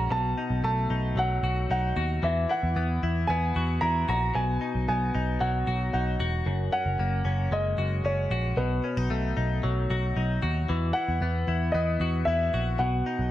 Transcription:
Already playing: clean electric guitar F#2 G#3 A#3 C#4 F#4, upright piano A#5
0.10 picked electric bass B1, clean electric guitar B2, upright piano A5
0.38 clean electric guitar D#4
0.50 picked electric bass B1
0.64 picked electric bass B1, clean electric guitar A3, upright piano A5
0.90 picked electric bass B1, clean electric guitar D#4
1.15 picked electric bass B1, clean electric guitar F#3, upright piano F#5
1.43 picked electric bass B1, clean electric guitar F#4
1.70 picked electric bass B1, clean electric guitar D#4, upright piano F#5
1.96 picked electric bass D#2, clean electric guitar F#4
2.23 picked electric bass E2, clean electric guitar E3, upright piano E5
2.49 clean electric guitar E4, upright piano F#5
2.63 picked electric bass E2
2.76 picked electric bass E2, clean electric guitar B3
3.03 picked electric bass E2, clean electric guitar E4
3.27 picked electric bass E2, clean electric guitar B3, upright piano G#5
3.56 picked electric bass E2, clean electric guitar F#4
3.81 picked electric bass E2, clean electric guitar E4, upright piano A#5
4.09 picked electric bass A#1, clean electric guitar F#4, upright piano A#5
4.35 picked electric bass B1, clean electric guitar B2, upright piano G#5
4.61 clean electric guitar D#4
4.75 picked electric bass B1
4.88 picked electric bass B1, clean electric guitar B3, upright piano G#5
5.15 picked electric bass B1, clean electric guitar D#4
5.40 picked electric bass B1, clean electric guitar F#3, upright piano F#5
5.67 picked electric bass B1, clean electric guitar F#4
5.93 picked electric bass B1, clean electric guitar D#4, upright piano F#5
6.20 picked electric bass E1, clean electric guitar F#4
6.46 picked electric bass F#1, clean electric guitar F#2
6.72 clean electric guitar C#4, upright piano F#5
6.85 picked electric bass F#1
6.99 picked electric bass F#1, clean electric guitar A#3
7.25 picked electric bass F#1, clean electric guitar C#4
7.51 picked electric bass F#1, clean electric guitar G#3, upright piano D#5
7.78 picked electric bass F#1, clean electric guitar F#4
8.04 picked electric bass F#1, clean electric guitar C#4, upright piano C#5
8.30 picked electric bass A#1, clean electric guitar F#4
8.57 picked electric bass B1, clean electric guitar B2, upright piano B4
8.84 clean electric guitar C#4
8.97 picked electric bass B1, clean electric guitar D#4
9.10 picked electric bass B1, clean electric guitar A3
9.37 picked electric bass B1, clean electric guitar D#4
9.63 picked electric bass B1, clean electric guitar F#3
9.90 picked electric bass B1, clean electric guitar F#4
10.16 picked electric bass B1, clean electric guitar D#4
10.42 picked electric bass D#2, clean electric guitar F#4
10.69 picked electric bass E2, clean electric guitar E3
10.93 clean electric guitar E4, upright piano F#5
11.08 picked electric bass E2
11.21 picked electric bass E2, clean electric guitar B3
11.48 picked electric bass E2, clean electric guitar E4
11.72 picked electric bass E2, clean electric guitar B3, upright piano D#5
12.00 picked electric bass E2, clean electric guitar F#4
12.25 picked electric bass E2, clean electric guitar E4, upright piano E5
12.54 picked electric bass A#1, clean electric guitar F#4
12.79 picked electric bass B1, clean electric guitar B2, upright piano F#5
13.06 clean electric guitar D#4
13.19 picked electric bass B1

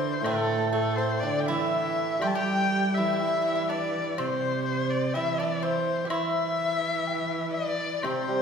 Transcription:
Already playing: cello D3, hammered dulcimer E3, pipa C4, xiao C5, erhu C5
0.21 hammered dulcimer A2, cello A2, xiao A4, erhu A4, high woodblock
0.26 pipa A3
0.72 pipa A3, erhu A4, xiao A4
0.96 pipa C4, erhu C5, xiao C5
1.20 cello D3, pipa D4, erhu D5, xiao D5, low woodblock
1.40 erhu G5
1.47 cello E3, pipa E4, erhu E5, xiao E5
2.19 hammered dulcimer G3, cello G3, pipa G4, erhu G5, xiao G5, high woodblock
2.27 erhu A5
2.34 cello G3, pipa G4, xiao G5, erhu G5
2.94 pipa E4, erhu E5, xiao E5
2.99 cello E3
3.05 pipa E4
3.13 pipa E4
3.20 pipa E4, low woodblock
3.27 pipa E4
3.37 pipa E4
3.42 pipa E4
3.48 pipa E4
3.56 pipa E4
3.62 xiao E5
3.69 pipa D4, erhu D5, xiao D5
4.14 xiao D5
4.18 cello C3, pipa C4, xiao C5, erhu C5, high woodblock
4.66 erhu C5
4.90 erhu D5
5.13 cello E3, pipa E4, xiao E5, erhu E5, low woodblock
5.38 pipa D4, erhu D5
5.61 pipa C4, xiao C5, erhu C5
6.05 pipa G4
6.10 cello E3, pipa E4, erhu E5, xiao E5, high woodblock
7.07 low woodblock
7.53 erhu D5, xiao D5
8.02 hammered dulcimer C3, cello C3, pipa C4, erhu C5, xiao C5, high woodblock
8.28 hammered dulcimer G3

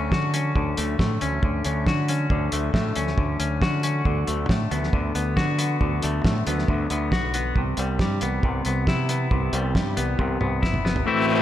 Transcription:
Already playing: fingered electric bass D2, overdriven electric guitar D3 A3 C#4 F#4, clean electric guitar D3 F#3 A3 C#4 A4
0.12 fingered electric bass D3, overdriven electric guitar F#4, kick, snare
0.34 overdriven electric guitar C#4, closed hi-hat
0.56 fingered electric bass D2, overdriven electric guitar D3, clean electric guitar D3 F#3 A3 C#4 A4, kick
0.77 fingered electric bass D2, overdriven electric guitar A3, closed hi-hat
0.99 fingered electric bass A2, overdriven electric guitar A3, kick, snare
1.21 fingered electric bass D2, clean electric guitar D3 F#3 A3 C#4 A4, overdriven electric guitar C#4, closed hi-hat
1.43 fingered electric bass D2, overdriven electric guitar D3, kick
1.64 fingered electric bass D2, overdriven electric guitar C#4, closed hi-hat
1.87 fingered electric bass D3, overdriven electric guitar F#4, kick, snare
2.08 overdriven electric guitar C#4, closed hi-hat
2.30 fingered electric bass D2, overdriven electric guitar D3, clean electric guitar D3 F#3 A3 C#4 A4, kick
2.52 fingered electric bass D2, overdriven electric guitar A3, closed hi-hat
2.74 fingered electric bass A2, overdriven electric guitar A3, kick, snare
2.95 fingered electric bass D2, clean electric guitar D3 F#3 A3 C#4 A4, overdriven electric guitar C#4, closed hi-hat
3.07 snare
3.18 fingered electric bass D2, overdriven electric guitar D3, kick
3.40 fingered electric bass D2, overdriven electric guitar C#4, closed hi-hat
3.62 fingered electric bass D3, overdriven electric guitar F#4, kick, snare
3.83 overdriven electric guitar C#4, closed hi-hat
4.05 fingered electric bass D2, clean electric guitar D3 F#3 B3 F#4 A4, overdriven electric guitar D3, kick
4.27 fingered electric bass D2, overdriven electric guitar A3, closed hi-hat
4.49 fingered electric bass A2, overdriven electric guitar A3, kick, snare
4.70 fingered electric bass D2, clean electric guitar D3 F#3 B3 F#4 A4, overdriven electric guitar B3, closed hi-hat
4.83 snare
4.93 fingered electric bass D2, overdriven electric guitar D3, kick
5.15 fingered electric bass D2, overdriven electric guitar B3, closed hi-hat
5.37 fingered electric bass D3, overdriven electric guitar F#4, kick, snare
5.58 overdriven electric guitar B3, closed hi-hat
5.81 fingered electric bass D2, clean electric guitar D3 F#3 B3 F#4 A4, overdriven electric guitar D3, kick
6.02 fingered electric bass D2, overdriven electric guitar A3, closed hi-hat
6.24 fingered electric bass A2, overdriven electric guitar A3, kick, snare
6.46 fingered electric bass D2, clean electric guitar D3 F#3 B3 F#4 A4, overdriven electric guitar B3, closed hi-hat
6.59 snare
6.68 fingered electric bass D2, overdriven electric guitar D3, kick
6.90 fingered electric bass D2, overdriven electric guitar B3, closed hi-hat
7.12 fingered electric bass B1, overdriven electric guitar F#4, kick, snare
7.34 overdriven electric guitar B3, closed hi-hat
7.55 fingered electric bass C2, clean electric guitar C3 G3 B3 E4 G4, overdriven electric guitar C3, kick
7.77 fingered electric bass C2, overdriven electric guitar G3, closed hi-hat
7.99 fingered electric bass G2, overdriven electric guitar G3, kick, snare
8.21 fingered electric bass C2, clean electric guitar C3 G3 B3 E4 G4, overdriven electric guitar B3, closed hi-hat
8.43 fingered electric bass C2, overdriven electric guitar C3, kick
8.65 fingered electric bass C2, overdriven electric guitar B3, closed hi-hat
8.87 fingered electric bass C3, overdriven electric guitar E4, kick, snare
9.09 overdriven electric guitar B3, closed hi-hat
9.31 fingered electric bass C2, clean electric guitar C3 G3 B3 E4 G4, overdriven electric guitar C3, kick
9.53 fingered electric bass C2, overdriven electric guitar G3, closed hi-hat
9.75 fingered electric bass G2, overdriven electric guitar G3, kick, snare
9.96 fingered electric bass C2, clean electric guitar C3 G3 B3 E4 G4, overdriven electric guitar B3, closed hi-hat
10.19 fingered electric bass C2, overdriven electric guitar C3, kick
10.41 fingered electric bass C2, overdriven electric guitar B3, mid tom
10.62 fingered electric bass G1, overdriven electric guitar E4, kick, snare
10.74 mid tom
10.85 overdriven electric guitar B3, snare
10.96 floor tom
11.05 overdriven electric guitar A2 E3 A3 C4 E4, clean electric guitar A2 E3 A3 C4 F#4

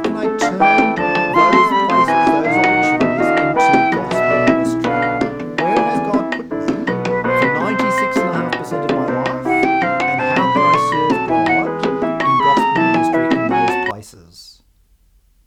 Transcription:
Already playing: grand piano E3 E4 E5
0.04 upright bass D2, high bongo, low bongo, high conga
0.23 grand piano A3 A4 A5, high bongo, high conga
0.41 trombone D3, flute F5, high bongo, high conga, claves
0.59 trombone E3, grand piano D4 D5 D6, flute G5, high conga
0.78 grand piano A3 A4 A5, high bongo, high conga
0.96 upright bass D2, grand piano D3 D4 D5, trombone F3, flute A5, high conga, low conga, claves
1.15 high bongo, high conga, low conga
1.33 grand piano F3 F4 F5, trombone A3, flute C6, high conga
1.51 upright bass F#2, grand piano A3 A4 A5, high bongo, low bongo, high conga, claves
1.71 trombone G3, flute B5, high conga
1.89 grand piano C3 C4 C5, trombone A3, flute C6, high bongo, high conga
2.07 trombone E3, flute G#5, high conga, claves
2.27 grand piano E3 E4 E5, high bongo, high conga
2.43 upright bass B1, trombone D#3, flute F#5, high bongo, high conga
2.63 grand piano F#3 F#4 F#5, high bongo, high conga, claves
2.82 upright bass D#2, grand piano D#3 D#4 D#5, high bongo, high conga
2.99 upright bass E2, trombone B2, flute E5, high bongo, low bongo, high conga
3.17 trombone D3, grand piano E3 F#4 D#5, flute F5, high bongo, high conga
3.37 high bongo, high conga, claves
3.54 trombone E3, grand piano B3 B4 B5, flute G5, high conga
3.73 grand piano E3 E4 E5, high bongo, high conga
3.92 upright bass B1, grand piano B2 B3 B4, high conga, low conga, claves
4.10 trombone B2, flute E5, high bongo, high conga, low conga
4.29 grand piano D3 D4 D5, high conga
4.47 upright bass B1, grand piano E3 E4 E5, high bongo, low bongo, high conga, claves
4.66 high conga
4.84 grand piano B2 B3 B4, trombone D3, flute F5, high bongo, high conga
5.02 high conga, claves
5.21 grand piano D3 D4 D5, high bongo, high conga
5.39 upright bass E2, high bongo, high conga
5.58 trombone E3, grand piano E3 E4 E5, flute G#5, high bongo, high conga, claves
5.76 grand piano D3 D4 D5, high bongo, high conga
5.94 upright bass E2, high conga
6.13 grand piano E3 E4 E5, low bongo, high conga
6.32 high bongo, high conga, claves
6.50 grand piano D3 D4 E4, high conga
6.68 high bongo, high conga
6.87 upright bass B1, grand piano B2 B3 B4, high conga, low conga, claves
7.05 flute B4, high bongo, high conga, low conga
7.24 grand piano B2 B3 B4, flute C5, high conga
7.42 upright bass D2, flute B4, high bongo, low bongo, high conga, claves
7.60 grand piano C3 C4 C5, flute C5, high conga
7.79 grand piano C3 C4 C5, high bongo, high conga
7.98 high conga, claves
8.16 grand piano F3 F4 A4, high bongo, high conga
8.33 upright bass G1, grand piano B2 B3 B4, high bongo, high conga
8.53 high bongo, high conga, claves
8.71 grand piano D3 D4 F4, high bongo, high conga
8.89 upright bass C2, grand piano D3 D4 F4, high bongo, low bongo, high conga
9.08 grand piano C3 C4 C5, high bongo, high conga
9.26 high bongo, high conga, claves
9.44 grand piano E3 E4 G4, flute F#5, high conga
9.63 flute G5, high bongo, high conga
9.81 upright bass G2, grand piano C3 C4 C5, flute F5, high conga, low conga, claves
10.00 flute F#5, high bongo, high conga
10.18 grand piano C3 C4 C5, flute A5, high conga
10.36 upright bass B1, flute B5, high bongo, low bongo, high conga, claves
10.55 grand piano D3 D4 D5, flute C6, high conga
10.73 grand piano D3 D4 D5, flute C#6, high bongo, high conga
10.91 flute B5, high conga, claves
11.10 grand piano F#3 F#4 A4, flute A5, high bongo, high conga
11.28 upright bass E2, grand piano E3 E4 E5, flute G#5, high bongo, high conga
11.46 flute F#5, high bongo, high conga, claves
11.65 grand piano G#3 G#4 B4, high bongo, high conga
11.83 upright bass A1, grand piano G#3 G#4 B4, high bongo, low bongo, high conga
12.02 grand piano E3 E4 E5, high bongo, high conga
12.20 flute C#6, high bongo, high conga, claves
12.38 grand piano A3 G#4 A4, flute B5, high conga
12.57 flute A#5, high bongo, high conga
12.75 upright bass E2, grand piano E3 E4 E5, flute A5, high conga, low conga, claves
12.94 flute G#5, high bongo, high conga, low conga
13.13 grand piano E3 E4 E5, flute B4, high conga
13.30 upright bass F#2, flute E5, high bongo, low bongo, high conga, claves
13.49 grand piano F#3 F#4 F#5, flute G#5, high conga
13.67 grand piano F#3 F#4 F#5, flute A5, high bongo, high conga
13.86 flute B5, high conga, claves

